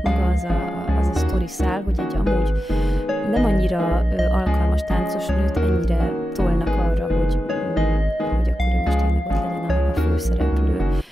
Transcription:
X:1
M:4/4
L:1/16
Q:"Swing 16ths" 1/4=109
K:Abdor
V:1 name="Soft synth lead"
f8 z8 | c6 d2 e6 e2- | e6 d2 B6 z2 | c6 d2 e6 f2- |
f6 d2 B6 z2 |]
V:2 name="Grand piano"
[F,A,DA] z2 [F,A,DA]3 [F,A,DA]2 [E,B,DG] z2 [E,B,DG] z2 [E,B,DG] z | [E,A,CA] z2 [E,A,CA]3 [E,A,CA]2 [E,A,CA] z2 [E,A,CA] z4 | [F,A,DA] z2 [F,A,DA]3 [F,A,DA]2 [E,B,DG] z2 [E,B,DG]3 [E,B,DG]2 | [E,A,CA] z2 [E,A,CA]3 [E,A,CA]2 [E,A,CA] z2 [E,A,CA] z4 |
[F,A,DA] z2 [F,A,DA]3 [F,A,DA]2 [E,B,DG] z2 [E,B,DG]3 [E,B,DG]2 |]
V:3 name="Sub bass" clef=bass
D,,3 A,,, z2 D,,2 E,, B,,, z D,, z B,,, z G,,, | A,,,3 G,,,3 z2 A,,,3 z B,,,2 C,,2 | D,,3 A,,, z2 D,,2 E,,2 B,,,2 z2 G,,,2 | A,,,3 G,,,3 z2 A,,,3 z B,,,2 C,,2 |
D,,3 A,,, z2 D,,2 E,,2 B,,, D,, D,,2 G,,,2 |]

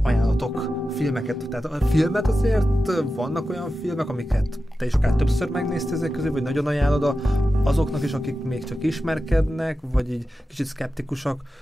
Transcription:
X:1
M:4/4
L:1/16
Q:"Swing 16ths" 1/4=96
K:Am
V:1 name="Tine electric piano"
[A,,E,B,CG]3 [A,,E,B,CG]6 z2 [A,,E,B,CG]3 [G,,E,A,B,G] z | [G,,E,A,B,G]12- [G,,E,A,B,G] z3 | [A,,E,B,CG]3 [A,,E,B,CG]6 z2 [A,,E,B,CG]3 [G,,E,A,B,G] z | [G,,E,A,B,G]12- [G,,E,A,B,G] z3 |]
V:2 name="Fingered electric bass" clef=bass
A,,,2 z8 z A,,, z2 G,,,2- | G,,,2 z8 z G,,, z3 ^G,,, | A,,,2 z8 z A,,, z2 G,,,2- | G,,,2 z8 z G,,, z3 ^G,,, |]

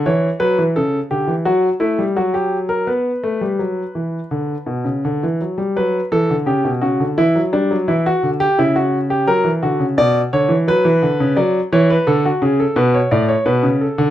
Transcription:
X:1
M:4/4
L:1/16
Q:1/4=86
K:Bm
V:1 name="Grand piano"
c2 B2 A2 G2 F2 E2 F G2 ^A | B12- B2 z2 | B2 A2 G2 F2 E2 D2 E F2 G | E F2 G ^A2 F2 d2 c2 B4 |
d2 c B A F ^G A B c d c B2 A2 |]
V:2 name="Grand piano" clef=bass
E,2 F, E, C,2 D, E, F,2 A, G, F,4 | B,2 A, G, F,2 E,2 D,2 B,, C, D, E, F, G, | F,2 E, D, C, B,, C, D, E, F, G, F, E,2 D,2 | C,4 F, E, D, C, B,,2 D, E, F, E, D, C, |
F,2 E,2 D,2 C,2 B,,2 A,,2 B,, C,2 D, |]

